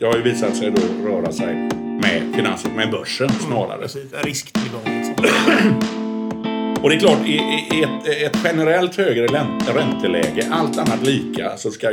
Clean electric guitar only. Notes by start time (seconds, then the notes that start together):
0.12 A#3 D4 F4 G4
1.39 A#3 D4 F4 G4
2.33 A#3 D4 F4 G4
2.65 A#3 D4 F4 A4
4.86 A#3 D4 F4 G4
5.18 A3 C4 E4 A4
6.44 A3 C4 E4 A4
7.39 A3 C4 E4 A4
7.71 A3 C4 E4 C5
9.28 A3 C4 E4 C5
9.78 A3 C4 E4 G4
10.23 A#3 D4 F4 G4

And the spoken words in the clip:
Det har ju visat sig då röra sig med, finans med börsen mm, snarare. Mm, precis, risktillgång liksom. Och det är klart, i, ett, ett, generellt högre ränteläge, allt annat lika, så ska